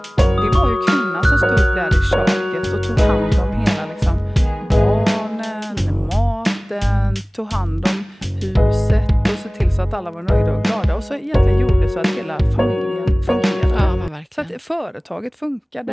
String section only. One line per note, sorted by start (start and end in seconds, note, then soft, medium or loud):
2.98 3.26 G#3 loud
2.98 3.26 D#4 loud
2.98 3.26 B4 loud
3.52 3.99 G#3 medium
3.52 3.99 D#4 medium
3.52 3.99 B4 medium
4.36 4.64 D#3 loud
4.36 4.64 B3 medium
4.36 4.64 G#4 medium
4.72 5.00 D#3 medium
4.72 5.00 B3 medium
4.72 5.00 G#4 medium